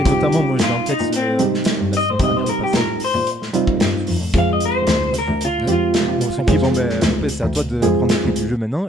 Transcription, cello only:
X:1
M:4/4
L:1/16
Q:1/4=112
K:Cm
V:1 name="Cello" clef=bass
C,2 z C, B,,3 B,,2 z C,3 G,,3 | C,2 z C, B,,3 B,,2 z C,2 G,,2 F,,2 | F,,2 z F,, D,,3 D,,2 z F,,3 C,3 | F,,2 z F,, D,,3 D,,2 z F,,3 D,,3 |]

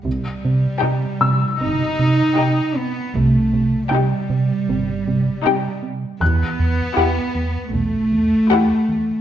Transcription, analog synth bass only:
X:1
M:4/4
L:1/8
Q:1/4=78
K:Clyd
V:1 name="Analog synth bass" clef=bass
C, C, C, C, C, C, C, C, | C, C, C, C, C, C, C, C, | E,, E,, E,, E,, E,, E,, E,, E,, |]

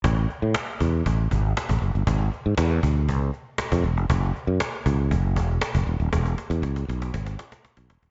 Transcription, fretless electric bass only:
X:1
M:4/4
L:1/16
Q:1/4=118
K:A
V:1 name="Fretless electric bass" clef=bass
A,,,2 z A,, z2 E,,2 A,,,2 G,,,2 z A,,, F,,, =G,,, | G,,,2 z G,, E,,2 D,,2 C,,2 z3 ^E,, =E,,, ^E,,, | F,,,2 z F,, z2 C,,2 F,,,2 E,,,2 z F,,, E,,, ^D,,, | E,,,2 z E,, C,,2 B,,,2 G,,,2 z3 B,,, E,,, ^D,,, |]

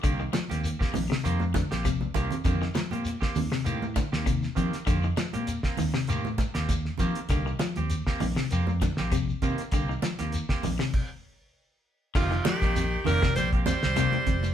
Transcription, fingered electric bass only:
X:1
M:4/4
L:1/16
Q:"Swing 16ths" 1/4=99
K:Cdor
V:1 name="Fingered electric bass" clef=bass
C,,2 z E,,2 z B,,, z F,,3 B,,,3 C,, z | F,,2 z B,,2 z E,, z A,,3 E,,3 F, z | F,,2 z B,,2 z E,, z A,,3 E,,3 F, z | C,,2 z E,,2 z B,,, z F,,3 B,,,3 C, z |
C,,2 z E,,2 z B,,, z8 z | F,,,2 z B,,,3 F,,,2 B,,,3 C,,2 z F,,,2 |]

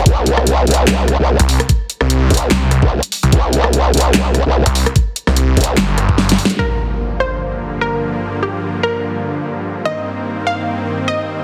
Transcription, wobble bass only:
X:1
M:4/4
L:1/16
Q:"Swing 16ths" 1/4=147
K:Cdor
V:1 name="Wobble bass" clef=bass
C,,6 C,,2 C,,3 C,,2 z3 | z6 C,,2 z3 C,,2 z3 | C,,6 C,,2 C,,3 C,,2 z3 | z6 C,,2 z8 |
z16 | z16 | z16 |]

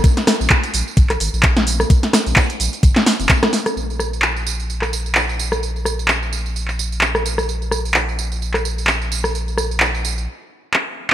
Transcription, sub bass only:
X:1
M:4/4
L:1/16
Q:"Swing 16ths" 1/4=129
K:Abmix
V:1 name="Sub bass" clef=bass
z3 B,,, z2 B,,, z A,,, B,,, A,,, B,,,4 z | z3 B,,, z2 B,,, z A,,, z2 F,,, z4 | B,,,16- | B,,,16- |
B,,,16- | B,,,8 z8 |]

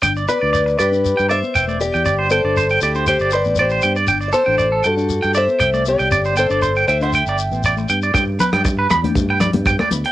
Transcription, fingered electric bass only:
X:1
M:4/4
L:1/16
Q:1/4=118
K:G
V:1 name="Fingered electric bass" clef=bass
G,,,2 z D,,3 G,,3 G,,2 z E,,,3 E,, | G,,,3 G,,,3 D,,3 G,,,2 A,,,3 G,,2 | G,,,2 z A,,,3 G,,3 G,,2 z C,,3 C,, | G,,,3 G,,,3 D,,3 G,,,2 A,,,3 G,,2 |
G,,2 z G,,3 E,,2 G,,3 G,,2 z D,, z |]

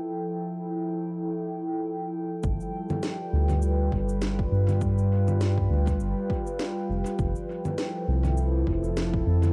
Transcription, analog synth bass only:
X:1
M:4/4
L:1/8
Q:"Swing 16ths" 1/4=101
K:Gmix
V:1 name="Analog synth bass" clef=bass
z8 | G,,, z2 D,,2 G,,,2 G,,- | G,,3 D,, G,,, z2 F,,, | F,,, z2 C,,2 F,,,2 F,, |]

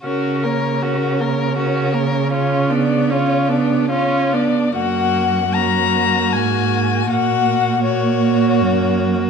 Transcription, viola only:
X:1
M:3/4
L:1/8
Q:1/4=77
K:F#
V:1 name="Viola"
C A, C A, C A, | C B, C B, C B, | A,2 A,4 | A,2 A,4 |]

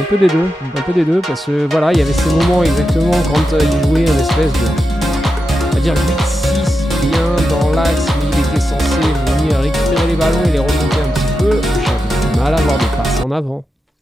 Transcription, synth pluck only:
X:1
M:4/4
L:1/16
Q:1/4=127
K:Db
V:1 name="Synth pluck"
z2 [A,GB] z3 [A,GB]4 [A,GB] z3 [D,A,Ge] z | z2 [F,Dc] z3 [F,Dc]4 [F,Dc] z3 [F,De] z | z2 [F,Dc] z3 [F,Dc]4 [F,Dc] z3 [F,De] z | z2 [F,Dc] z3 [F,Dd]4 [F,Dc] z3 [F,De] z |
z2 [F,Dc] z3 [F,Dc]4 [F,De] [F,Dc] z2 [F,De] z | z2 [A,GB] z3 [A,GB]4 [A,GB] z3 [A,Ge] z | z2 [A,GB] z3 [A,GB]4 [A,GB] z3 [A,Ge] z |]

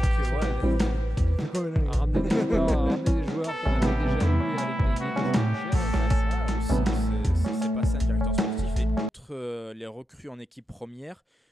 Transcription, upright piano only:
X:1
M:4/4
L:1/16
Q:"Swing 16ths" 1/4=79
K:Am
V:1 name="Upright piano" clef=bass
z3 [E,G,C] z6 z [E,G,C]2 [E,G,C]3 | z3 [C,G,B,]8 [C,G,B,] z4 | z3 [C,G,B,] z12 |]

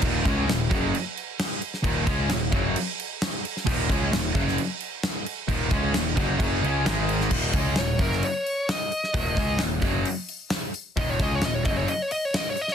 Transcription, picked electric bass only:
X:1
M:4/4
L:1/8
Q:1/4=132
K:Ab
V:1 name="Picked electric bass" clef=bass
E,,, D,, E,,, _G,,, z4 | E,,, D,, E,,, _G,,, z4 | E,,, D,, E,,, _G,,, z4 | E,,, D,, E,,, _G,,, G,,, D,, A,,,2 |
E,,, D,, E,,, _G,,, z4 | E,,, D,, E,,, _G,,, z4 | E,,, D,, E,,, _G,,, z4 |]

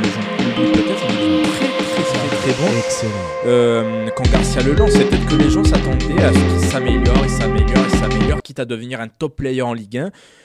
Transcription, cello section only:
X:1
M:4/4
L:1/8
Q:"Swing 16ths" 1/4=171
K:Fm
V:1 name="Cello section"
[F,A,B,c]8- | [F,A,B,c]8- | [F,A,B,c]8 | [F,A,CG]8- |
[F,A,CG]8- | [F,A,CG]8 |]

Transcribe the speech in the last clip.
Les gens l'oublient peut-être, mais il est Ouais. très, très, très, très bon. Excellent. Euh, quand Garcia le lance, c'est peut-être que les gens s'attendaient à ce qu'il s'améliore, il s'améliore, il s'améliore, quitte à devenir un top player en Ligue 1.